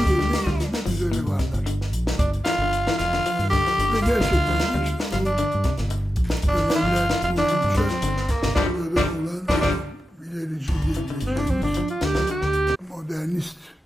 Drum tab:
CC |----------------|----------------|----------------|----------------|
HH |xxx-xxoxxxxxx-x-|xxx-xxxxxxxxx-x-|xxx-xxxxxxxxx-x-|xxx-xxxxxxxxx-x-|
SD |-ooooo----o--o-o|--o--ooo--oo-o-o|--o--oo---oo---o|-oo--o-o--oo-ooo|
BD |o--o------o-----|o---------o---o-|o---------o---o-|o---------o---o-|

CC |----------------|x---------------|
HH |----------------|-xxxx-xxxxxxx-xx|
SD |o--o---oo-------|----------oo-o-o|
BD |o--o---oo-------|oo----o----o----|